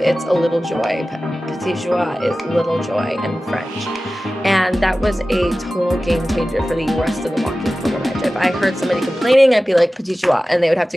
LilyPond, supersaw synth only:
\new Staff \with { instrumentName = "Supersaw synth" } { \time 4/4 \key ees \major \tempo 4 = 154 <bes ees' fes' g' des''>8. <bes ees' fes' g' bes'>4 <bes ees' fes' g' bes'>8. r8 <bes ees' fes' g' ees''>16 r16 <bes ees' fes' g' bes'>8 | <bes ees' g' aes' c''>8. <bes ees' g' aes' bes'>4 <bes ees' g' aes' bes'>8. r8 <bes ees' g' aes' ees''>16 r16 <bes ees' g' aes' bes'>8 | <bes ees' g' aes' c''>8. <bes ees' g' aes' bes'>4 <bes ees' g' aes' bes'>8. r16 <bes ees' g' aes' ees''>8 <bes ees' g' aes' bes'>16 r8 | <bes ees' f' g' d''>8. <bes ees' f' g' c''>4 <bes ees' f' g' c''>8. r8 <bes ees' f' g' ees''>16 r16 <bes ees' f' g' c''>8 |
<bes ees' f' g' d''>8. <bes ees' f' g' c''>4 <bes ees' f' g' c''>8. r8 <bes ees' f' g' ees''>16 r16 <aes ees' f' g' bes'>8 | <aes ees' f' g' c''>8. <aes ees' f' g' bes'>4 <aes ees' f' g' bes'>16 <aes ees' f' g' c''>8. <aes ees' f' g' bes'>4 r16 | }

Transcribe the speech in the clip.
It's a little joy. Petit joie is little joy in French. And that was a total game changer for the rest of the walking pilgrimage. If I heard somebody complaining, I'd be like, petit joie, and they would have to